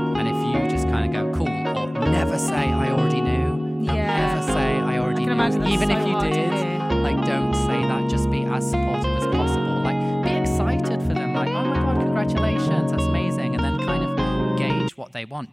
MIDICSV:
0, 0, Header, 1, 5, 480
1, 0, Start_track
1, 0, Tempo, 606061
1, 1626, Time_signature, 4, 2, 24, 8
1, 11795, End_track
2, 0, Start_track
2, 0, Title_t, "Clean electric guitar"
2, 0, Program_c, 0, 27
2, 0, Note_on_c, 0, 70, 98
2, 118, Note_off_c, 0, 70, 0
2, 121, Note_on_c, 0, 68, 81
2, 440, Note_on_c, 0, 66, 74
2, 443, Note_off_c, 0, 68, 0
2, 757, Note_off_c, 0, 66, 0
2, 757, Note_on_c, 0, 65, 74
2, 882, Note_off_c, 0, 65, 0
2, 1159, Note_on_c, 0, 66, 94
2, 1302, Note_off_c, 0, 66, 0
2, 1319, Note_on_c, 0, 70, 92
2, 1352, Note_off_c, 0, 70, 0
2, 1398, Note_on_c, 0, 72, 104
2, 1451, Note_off_c, 0, 72, 0
2, 1603, Note_on_c, 0, 69, 80
2, 1633, Note_off_c, 0, 69, 0
2, 1638, Note_on_c, 0, 70, 98
2, 1962, Note_off_c, 0, 70, 0
2, 1965, Note_on_c, 0, 67, 66
2, 2033, Note_off_c, 0, 67, 0
2, 2040, Note_on_c, 0, 68, 88
2, 2358, Note_off_c, 0, 68, 0
2, 2361, Note_on_c, 0, 66, 69
2, 2802, Note_off_c, 0, 66, 0
2, 3080, Note_on_c, 0, 68, 87
2, 3121, Note_off_c, 0, 68, 0
2, 3238, Note_on_c, 0, 70, 78
2, 3315, Note_off_c, 0, 70, 0
2, 3318, Note_on_c, 0, 66, 78
2, 3551, Note_off_c, 0, 66, 0
2, 3560, Note_on_c, 0, 66, 80
2, 4478, Note_off_c, 0, 66, 0
2, 4481, Note_on_c, 0, 70, 68
2, 4512, Note_off_c, 0, 70, 0
2, 4521, Note_on_c, 0, 68, 82
2, 4997, Note_off_c, 0, 68, 0
2, 5000, Note_on_c, 0, 66, 91
2, 5158, Note_off_c, 0, 66, 0
2, 5161, Note_on_c, 0, 70, 91
2, 5240, Note_off_c, 0, 70, 0
2, 5240, Note_on_c, 0, 68, 88
2, 5475, Note_off_c, 0, 68, 0
2, 5479, Note_on_c, 0, 70, 100
2, 5678, Note_off_c, 0, 70, 0
2, 5682, Note_on_c, 0, 67, 70
2, 5712, Note_off_c, 0, 67, 0
2, 5721, Note_on_c, 0, 68, 93
2, 5952, Note_off_c, 0, 68, 0
2, 5961, Note_on_c, 0, 68, 95
2, 6198, Note_off_c, 0, 68, 0
2, 6201, Note_on_c, 0, 70, 99
2, 6921, Note_on_c, 0, 65, 86
2, 6935, Note_off_c, 0, 70, 0
2, 7078, Note_off_c, 0, 65, 0
2, 7081, Note_on_c, 0, 68, 84
2, 7156, Note_off_c, 0, 68, 0
2, 7163, Note_on_c, 0, 72, 96
2, 7399, Note_off_c, 0, 72, 0
2, 7402, Note_on_c, 0, 70, 97
2, 7801, Note_on_c, 0, 68, 87
2, 7806, Note_off_c, 0, 70, 0
2, 8092, Note_off_c, 0, 68, 0
2, 8123, Note_on_c, 0, 66, 82
2, 8440, Note_off_c, 0, 66, 0
2, 8440, Note_on_c, 0, 65, 82
2, 8563, Note_off_c, 0, 65, 0
2, 8842, Note_on_c, 0, 66, 83
2, 8999, Note_off_c, 0, 66, 0
2, 9002, Note_on_c, 0, 70, 88
2, 9034, Note_off_c, 0, 70, 0
2, 9082, Note_on_c, 0, 72, 93
2, 9522, Note_off_c, 0, 72, 0
2, 9802, Note_on_c, 0, 73, 99
2, 10273, Note_off_c, 0, 73, 0
2, 10283, Note_on_c, 0, 73, 88
2, 10757, Note_off_c, 0, 73, 0
2, 10760, Note_on_c, 0, 70, 91
2, 10917, Note_off_c, 0, 70, 0
2, 10920, Note_on_c, 0, 72, 87
2, 10995, Note_off_c, 0, 72, 0
2, 11001, Note_on_c, 0, 73, 99
2, 11236, Note_off_c, 0, 73, 0
2, 11239, Note_on_c, 0, 72, 95
2, 11638, Note_off_c, 0, 72, 0
2, 11641, Note_on_c, 0, 70, 89
2, 11711, Note_off_c, 0, 70, 0
2, 11721, Note_on_c, 0, 70, 106
2, 11795, Note_off_c, 0, 70, 0
2, 11795, End_track
3, 0, Start_track
3, 0, Title_t, "Analog polysynth"
3, 0, Program_c, 1, 90
3, 424, Note_on_c, 1, 63, 81
3, 427, Note_on_c, 1, 66, 72
3, 429, Note_on_c, 1, 73, 85
3, 557, Note_off_c, 1, 63, 0
3, 558, Note_off_c, 1, 66, 0
3, 559, Note_off_c, 1, 73, 0
3, 904, Note_on_c, 1, 63, 76
3, 907, Note_on_c, 1, 66, 66
3, 909, Note_on_c, 1, 73, 82
3, 1037, Note_off_c, 1, 63, 0
3, 1038, Note_off_c, 1, 66, 0
3, 1039, Note_off_c, 1, 73, 0
3, 1305, Note_on_c, 1, 63, 73
3, 1308, Note_on_c, 1, 66, 72
3, 1310, Note_on_c, 1, 73, 84
3, 1371, Note_off_c, 1, 63, 0
3, 1373, Note_off_c, 1, 66, 0
3, 1374, Note_off_c, 1, 73, 0
3, 1545, Note_on_c, 1, 63, 76
3, 1547, Note_on_c, 1, 66, 65
3, 1550, Note_on_c, 1, 73, 76
3, 1611, Note_off_c, 1, 63, 0
3, 1613, Note_off_c, 1, 66, 0
3, 1614, Note_off_c, 1, 73, 0
3, 1624, Note_on_c, 1, 63, 96
3, 1626, Note_on_c, 1, 66, 83
3, 1629, Note_on_c, 1, 73, 102
3, 1852, Note_off_c, 1, 63, 0
3, 1854, Note_off_c, 1, 66, 0
3, 1855, Note_off_c, 1, 73, 0
3, 2264, Note_on_c, 1, 63, 76
3, 2266, Note_on_c, 1, 66, 72
3, 2268, Note_on_c, 1, 73, 82
3, 2331, Note_off_c, 1, 63, 0
3, 2332, Note_off_c, 1, 66, 0
3, 2333, Note_off_c, 1, 73, 0
3, 3303, Note_on_c, 1, 63, 78
3, 3306, Note_on_c, 1, 66, 75
3, 3308, Note_on_c, 1, 73, 91
3, 3436, Note_off_c, 1, 63, 0
3, 3438, Note_off_c, 1, 66, 0
3, 3439, Note_off_c, 1, 73, 0
3, 3543, Note_on_c, 1, 60, 99
3, 3546, Note_on_c, 1, 66, 85
3, 3548, Note_on_c, 1, 68, 102
3, 3772, Note_off_c, 1, 60, 0
3, 3773, Note_off_c, 1, 66, 0
3, 3774, Note_off_c, 1, 68, 0
3, 4262, Note_on_c, 1, 60, 75
3, 4264, Note_on_c, 1, 66, 69
3, 4267, Note_on_c, 1, 68, 84
3, 4396, Note_off_c, 1, 60, 0
3, 4397, Note_off_c, 1, 66, 0
3, 4398, Note_off_c, 1, 68, 0
3, 4743, Note_on_c, 1, 60, 80
3, 4744, Note_on_c, 1, 66, 68
3, 4747, Note_on_c, 1, 68, 77
3, 4876, Note_off_c, 1, 60, 0
3, 4877, Note_off_c, 1, 66, 0
3, 4878, Note_off_c, 1, 68, 0
3, 5143, Note_on_c, 1, 60, 75
3, 5145, Note_on_c, 1, 66, 69
3, 5148, Note_on_c, 1, 68, 82
3, 5210, Note_off_c, 1, 60, 0
3, 5212, Note_off_c, 1, 66, 0
3, 5213, Note_off_c, 1, 68, 0
3, 5382, Note_on_c, 1, 60, 72
3, 5384, Note_on_c, 1, 66, 65
3, 5386, Note_on_c, 1, 68, 78
3, 5450, Note_off_c, 1, 60, 0
3, 5451, Note_off_c, 1, 66, 0
3, 5452, Note_off_c, 1, 68, 0
3, 5462, Note_on_c, 1, 61, 93
3, 5464, Note_on_c, 1, 65, 84
3, 5466, Note_on_c, 1, 70, 103
3, 5691, Note_off_c, 1, 61, 0
3, 5693, Note_off_c, 1, 65, 0
3, 5693, Note_off_c, 1, 70, 0
3, 6102, Note_on_c, 1, 61, 73
3, 6104, Note_on_c, 1, 65, 69
3, 6108, Note_on_c, 1, 70, 89
3, 6170, Note_off_c, 1, 61, 0
3, 6171, Note_off_c, 1, 65, 0
3, 6173, Note_off_c, 1, 70, 0
3, 7302, Note_on_c, 1, 61, 72
3, 7304, Note_on_c, 1, 65, 70
3, 7306, Note_on_c, 1, 70, 78
3, 7370, Note_off_c, 1, 61, 0
3, 7371, Note_off_c, 1, 65, 0
3, 7372, Note_off_c, 1, 70, 0
3, 7382, Note_on_c, 1, 61, 102
3, 7384, Note_on_c, 1, 63, 86
3, 7387, Note_on_c, 1, 66, 106
3, 7612, Note_off_c, 1, 61, 0
3, 7613, Note_off_c, 1, 63, 0
3, 7614, Note_off_c, 1, 66, 0
3, 8102, Note_on_c, 1, 61, 77
3, 8104, Note_on_c, 1, 63, 69
3, 8107, Note_on_c, 1, 66, 84
3, 8236, Note_off_c, 1, 61, 0
3, 8237, Note_off_c, 1, 63, 0
3, 8238, Note_off_c, 1, 66, 0
3, 8583, Note_on_c, 1, 61, 79
3, 8585, Note_on_c, 1, 63, 70
3, 8588, Note_on_c, 1, 66, 84
3, 8716, Note_off_c, 1, 61, 0
3, 8718, Note_off_c, 1, 63, 0
3, 8719, Note_off_c, 1, 66, 0
3, 8984, Note_on_c, 1, 61, 77
3, 8987, Note_on_c, 1, 63, 67
3, 8988, Note_on_c, 1, 66, 88
3, 9051, Note_off_c, 1, 61, 0
3, 9052, Note_off_c, 1, 63, 0
3, 9053, Note_off_c, 1, 66, 0
3, 9224, Note_on_c, 1, 61, 73
3, 9225, Note_on_c, 1, 63, 67
3, 9228, Note_on_c, 1, 66, 76
3, 9291, Note_off_c, 1, 61, 0
3, 9292, Note_off_c, 1, 63, 0
3, 9293, Note_off_c, 1, 66, 0
3, 9303, Note_on_c, 1, 61, 93
3, 9305, Note_on_c, 1, 63, 86
3, 9307, Note_on_c, 1, 66, 102
3, 9532, Note_off_c, 1, 61, 0
3, 9533, Note_off_c, 1, 63, 0
3, 9534, Note_off_c, 1, 66, 0
3, 9943, Note_on_c, 1, 61, 77
3, 9945, Note_on_c, 1, 63, 70
3, 9947, Note_on_c, 1, 66, 84
3, 10011, Note_off_c, 1, 61, 0
3, 10012, Note_off_c, 1, 63, 0
3, 10013, Note_off_c, 1, 66, 0
3, 10984, Note_on_c, 1, 61, 77
3, 10986, Note_on_c, 1, 63, 71
3, 10988, Note_on_c, 1, 66, 84
3, 11117, Note_off_c, 1, 61, 0
3, 11118, Note_off_c, 1, 63, 0
3, 11119, Note_off_c, 1, 66, 0
3, 11223, Note_on_c, 1, 60, 94
3, 11225, Note_on_c, 1, 66, 84
3, 11228, Note_on_c, 1, 68, 111
3, 11452, Note_off_c, 1, 60, 0
3, 11453, Note_off_c, 1, 66, 0
3, 11454, Note_off_c, 1, 68, 0
3, 11795, End_track
4, 0, Start_track
4, 0, Title_t, "Tine electric piano"
4, 0, Program_c, 2, 4
4, 0, Control_c, 2, 64, 127
4, 0, Note_on_c, 2, 51, 74
4, 0, Note_on_c, 2, 58, 69
4, 0, Note_on_c, 2, 61, 69
4, 0, Note_on_c, 2, 65, 68
4, 0, Note_on_c, 2, 66, 85
4, 370, Note_off_c, 2, 51, 0
4, 372, Note_off_c, 2, 58, 0
4, 373, Note_off_c, 2, 61, 0
4, 401, Note_off_c, 2, 66, 0
4, 428, Note_on_c, 2, 51, 66
4, 431, Note_on_c, 2, 58, 64
4, 434, Note_on_c, 2, 61, 59
4, 438, Note_on_c, 2, 66, 74
4, 1285, Note_off_c, 2, 51, 0
4, 1286, Note_off_c, 2, 58, 0
4, 1287, Note_off_c, 2, 61, 0
4, 1289, Note_off_c, 2, 66, 0
4, 1629, Note_on_c, 2, 51, 73
4, 1632, Note_on_c, 2, 58, 66
4, 1635, Note_on_c, 2, 61, 65
4, 1638, Note_on_c, 2, 68, 77
4, 1765, Note_off_c, 2, 51, 0
4, 1767, Note_off_c, 2, 58, 0
4, 1768, Note_off_c, 2, 61, 0
4, 1769, Note_off_c, 2, 68, 0
4, 1788, Note_on_c, 2, 51, 77
4, 1791, Note_on_c, 2, 58, 69
4, 1794, Note_on_c, 2, 61, 68
4, 1797, Note_on_c, 2, 66, 80
4, 2290, Note_off_c, 2, 51, 0
4, 2292, Note_off_c, 2, 58, 0
4, 2293, Note_off_c, 2, 61, 0
4, 2295, Note_off_c, 2, 66, 0
4, 2349, Note_on_c, 2, 51, 74
4, 2351, Note_on_c, 2, 58, 59
4, 2355, Note_on_c, 2, 61, 58
4, 2357, Note_on_c, 2, 66, 74
4, 3205, Note_off_c, 2, 51, 0
4, 3206, Note_off_c, 2, 58, 0
4, 3208, Note_off_c, 2, 61, 0
4, 3209, Note_off_c, 2, 66, 0
4, 3549, Note_on_c, 2, 51, 68
4, 3552, Note_on_c, 2, 56, 66
4, 3556, Note_on_c, 2, 60, 62
4, 3557, Note_off_c, 2, 65, 0
4, 3557, Control_c, 2, 64, 0
4, 3559, Note_on_c, 2, 66, 86
4, 3674, Control_c, 2, 64, 127
4, 3685, Note_off_c, 2, 51, 0
4, 3686, Note_off_c, 2, 56, 0
4, 3688, Note_off_c, 2, 60, 0
4, 3690, Note_off_c, 2, 66, 0
4, 3710, Note_on_c, 2, 51, 73
4, 3713, Note_on_c, 2, 56, 68
4, 3716, Note_on_c, 2, 60, 64
4, 3719, Note_on_c, 2, 66, 86
4, 4211, Note_off_c, 2, 51, 0
4, 4213, Note_off_c, 2, 56, 0
4, 4214, Note_off_c, 2, 60, 0
4, 4216, Note_off_c, 2, 66, 0
4, 4269, Note_on_c, 2, 51, 88
4, 4272, Note_on_c, 2, 56, 72
4, 4275, Note_on_c, 2, 60, 76
4, 4278, Note_on_c, 2, 66, 87
4, 5125, Note_off_c, 2, 51, 0
4, 5127, Note_off_c, 2, 56, 0
4, 5128, Note_off_c, 2, 60, 0
4, 5129, Note_off_c, 2, 66, 0
4, 5468, Note_on_c, 2, 49, 73
4, 5471, Note_on_c, 2, 56, 65
4, 5474, Note_on_c, 2, 58, 68
4, 5476, Control_c, 2, 64, 0
4, 5477, Note_on_c, 2, 65, 80
4, 5605, Note_off_c, 2, 49, 0
4, 5606, Note_off_c, 2, 56, 0
4, 5607, Note_off_c, 2, 58, 0
4, 5609, Note_off_c, 2, 65, 0
4, 5629, Note_on_c, 2, 49, 77
4, 5631, Note_on_c, 2, 56, 72
4, 5632, Control_c, 2, 64, 127
4, 5634, Note_on_c, 2, 58, 71
4, 5637, Note_on_c, 2, 64, 68
4, 5666, Note_off_c, 2, 64, 0
4, 5689, Note_on_c, 2, 65, 78
4, 6130, Note_off_c, 2, 49, 0
4, 6131, Note_off_c, 2, 56, 0
4, 6133, Note_off_c, 2, 58, 0
4, 6161, Note_off_c, 2, 65, 0
4, 6189, Note_on_c, 2, 49, 70
4, 6192, Note_on_c, 2, 56, 60
4, 6195, Note_on_c, 2, 58, 69
4, 6199, Note_on_c, 2, 65, 78
4, 7045, Note_off_c, 2, 49, 0
4, 7046, Note_off_c, 2, 56, 0
4, 7048, Note_off_c, 2, 58, 0
4, 7050, Note_off_c, 2, 65, 0
4, 7390, Note_on_c, 2, 49, 73
4, 7393, Note_on_c, 2, 54, 63
4, 7396, Note_on_c, 2, 58, 67
4, 7397, Control_c, 2, 64, 0
4, 7398, Note_on_c, 2, 63, 82
4, 7525, Note_off_c, 2, 49, 0
4, 7527, Note_off_c, 2, 54, 0
4, 7528, Note_off_c, 2, 58, 0
4, 7530, Note_off_c, 2, 63, 0
4, 7550, Note_on_c, 2, 49, 78
4, 7552, Control_c, 2, 64, 127
4, 7553, Note_on_c, 2, 54, 72
4, 7556, Note_on_c, 2, 58, 68
4, 7559, Note_on_c, 2, 63, 84
4, 8051, Note_off_c, 2, 49, 0
4, 8053, Note_off_c, 2, 54, 0
4, 8054, Note_off_c, 2, 58, 0
4, 8055, Note_off_c, 2, 63, 0
4, 8110, Note_on_c, 2, 49, 70
4, 8112, Note_on_c, 2, 54, 66
4, 8116, Note_on_c, 2, 58, 65
4, 8119, Note_on_c, 2, 63, 77
4, 8965, Note_off_c, 2, 49, 0
4, 8966, Note_off_c, 2, 54, 0
4, 8968, Note_off_c, 2, 58, 0
4, 8970, Note_off_c, 2, 63, 0
4, 9309, Note_on_c, 2, 49, 74
4, 9313, Note_on_c, 2, 54, 70
4, 9316, Note_on_c, 2, 58, 61
4, 9319, Note_on_c, 2, 63, 79
4, 9445, Note_off_c, 2, 49, 0
4, 9447, Note_off_c, 2, 54, 0
4, 9448, Note_off_c, 2, 58, 0
4, 9450, Note_off_c, 2, 63, 0
4, 9470, Note_on_c, 2, 49, 77
4, 9473, Note_on_c, 2, 54, 74
4, 9477, Note_on_c, 2, 58, 65
4, 9479, Note_on_c, 2, 63, 82
4, 9971, Note_off_c, 2, 49, 0
4, 9972, Note_off_c, 2, 54, 0
4, 9975, Note_off_c, 2, 58, 0
4, 9976, Note_off_c, 2, 63, 0
4, 10029, Note_on_c, 2, 49, 68
4, 10033, Note_on_c, 2, 54, 61
4, 10036, Note_on_c, 2, 58, 68
4, 10039, Note_on_c, 2, 63, 76
4, 10885, Note_off_c, 2, 49, 0
4, 10887, Note_off_c, 2, 54, 0
4, 10888, Note_off_c, 2, 58, 0
4, 10890, Note_off_c, 2, 63, 0
4, 11229, Note_on_c, 2, 48, 67
4, 11233, Note_on_c, 2, 54, 69
4, 11236, Note_on_c, 2, 56, 63
4, 11237, Control_c, 2, 64, 0
4, 11239, Note_on_c, 2, 63, 77
4, 11362, Control_c, 2, 64, 127
4, 11365, Note_off_c, 2, 48, 0
4, 11367, Note_off_c, 2, 54, 0
4, 11368, Note_off_c, 2, 56, 0
4, 11370, Note_off_c, 2, 63, 0
4, 11389, Note_on_c, 2, 48, 76
4, 11393, Note_on_c, 2, 54, 70
4, 11397, Note_on_c, 2, 56, 70
4, 11400, Note_on_c, 2, 63, 85
4, 11795, Note_off_c, 2, 48, 0
4, 11795, Note_off_c, 2, 54, 0
4, 11795, Note_off_c, 2, 56, 0
4, 11795, Note_off_c, 2, 63, 0
4, 11795, End_track
5, 0, Start_track
5, 0, Title_t, "Analog synth bass"
5, 0, Program_c, 3, 38
5, 108, Note_on_c, 3, 37, 51
5, 139, Note_off_c, 3, 37, 0
5, 427, Note_on_c, 3, 37, 48
5, 491, Note_off_c, 3, 37, 0
5, 588, Note_on_c, 3, 37, 87
5, 647, Note_off_c, 3, 37, 0
5, 668, Note_on_c, 3, 39, 104
5, 845, Note_off_c, 3, 39, 0
5, 1068, Note_on_c, 3, 39, 82
5, 1127, Note_off_c, 3, 39, 0
5, 1628, Note_on_c, 3, 39, 100
5, 1805, Note_off_c, 3, 39, 0
5, 2028, Note_on_c, 3, 39, 48
5, 2060, Note_off_c, 3, 39, 0
5, 2109, Note_on_c, 3, 39, 102
5, 2226, Note_off_c, 3, 39, 0
5, 2349, Note_on_c, 3, 51, 96
5, 2467, Note_off_c, 3, 51, 0
5, 2588, Note_on_c, 3, 39, 96
5, 2765, Note_off_c, 3, 39, 0
5, 3068, Note_on_c, 3, 39, 82
5, 3186, Note_off_c, 3, 39, 0
5, 3308, Note_on_c, 3, 30, 88
5, 3426, Note_off_c, 3, 30, 0
5, 3549, Note_on_c, 3, 32, 104
5, 3726, Note_off_c, 3, 32, 0
5, 3950, Note_on_c, 3, 30, 52
5, 3981, Note_off_c, 3, 30, 0
5, 4268, Note_on_c, 3, 30, 47
5, 4332, Note_off_c, 3, 30, 0
5, 4427, Note_on_c, 3, 30, 89
5, 4486, Note_off_c, 3, 30, 0
5, 4508, Note_on_c, 3, 32, 100
5, 4685, Note_off_c, 3, 32, 0
5, 4907, Note_on_c, 3, 32, 89
5, 4966, Note_off_c, 3, 32, 0
5, 5466, Note_on_c, 3, 37, 107
5, 5644, Note_off_c, 3, 37, 0
5, 5868, Note_on_c, 3, 37, 51
5, 5900, Note_off_c, 3, 37, 0
5, 5947, Note_on_c, 3, 37, 94
5, 6065, Note_off_c, 3, 37, 0
5, 6188, Note_on_c, 3, 49, 101
5, 6306, Note_off_c, 3, 49, 0
5, 6428, Note_on_c, 3, 37, 105
5, 6605, Note_off_c, 3, 37, 0
5, 6907, Note_on_c, 3, 37, 88
5, 7025, Note_off_c, 3, 37, 0
5, 7147, Note_on_c, 3, 37, 92
5, 7265, Note_off_c, 3, 37, 0
5, 7388, Note_on_c, 3, 39, 117
5, 7565, Note_off_c, 3, 39, 0
5, 7788, Note_on_c, 3, 37, 51
5, 7820, Note_off_c, 3, 37, 0
5, 8108, Note_on_c, 3, 37, 49
5, 8171, Note_off_c, 3, 37, 0
5, 8269, Note_on_c, 3, 37, 88
5, 8327, Note_off_c, 3, 37, 0
5, 8348, Note_on_c, 3, 39, 100
5, 8525, Note_off_c, 3, 39, 0
5, 8748, Note_on_c, 3, 39, 92
5, 8806, Note_off_c, 3, 39, 0
5, 9308, Note_on_c, 3, 39, 105
5, 9485, Note_off_c, 3, 39, 0
5, 9708, Note_on_c, 3, 39, 52
5, 9739, Note_off_c, 3, 39, 0
5, 9788, Note_on_c, 3, 39, 104
5, 9906, Note_off_c, 3, 39, 0
5, 10029, Note_on_c, 3, 51, 91
5, 10147, Note_off_c, 3, 51, 0
5, 10269, Note_on_c, 3, 39, 103
5, 10446, Note_off_c, 3, 39, 0
5, 10747, Note_on_c, 3, 39, 78
5, 10866, Note_off_c, 3, 39, 0
5, 10989, Note_on_c, 3, 30, 89
5, 11106, Note_off_c, 3, 30, 0
5, 11230, Note_on_c, 3, 32, 107
5, 11407, Note_off_c, 3, 32, 0
5, 11630, Note_on_c, 3, 30, 49
5, 11661, Note_off_c, 3, 30, 0
5, 11795, End_track
0, 0, End_of_file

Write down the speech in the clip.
and if you just kind of go, cool, or never say, I already knew. Don't yeah. ever say, I already I knew. Even so if you did, like, don't say that. Just be as supportive as possible. Like, be excited for them. Like, oh my God, congratulations. That's amazing. And then kind of gauge what they want.